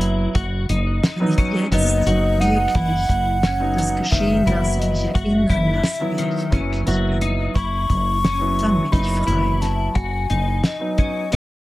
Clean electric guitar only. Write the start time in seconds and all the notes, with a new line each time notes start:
Already playing: E4
0.35 F#4
0.69 D#4
1.38 C#4
1.73 B3
2.07 F#4
2.41 D#4
2.75 E4
3.43 C#4
4.12 D#3
4.47 E4
5.15 F#4
5.50 E4
6.19 D#3
6.53 C#4
6.88 F#4
7.22 D#4
7.56 E4
8.24 C#4
8.92 D#4
9.27 E4
9.95 F#4
10.30 D#4
10.98 C#4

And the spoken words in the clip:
Wenn ich jetzt wirklich das geschehen lasse, mich erinnern lasse, wer ich wirklich bin, dann bin ich frei.